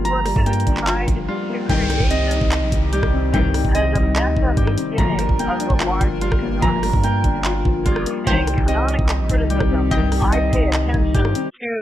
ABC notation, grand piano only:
X:1
M:4/4
L:1/8
Q:1/4=146
K:Cm
V:1 name="Grand piano"
[F,G,B,F] G, B, D F F, G, B, | E, G, C E e E, G, C | E, G, C E e E, G, C | F, G, B, D F F, G, B, |
F, G, B, D F F, G, B, | E, G, C E e E, G, C | E, G, C E e E, G, C |]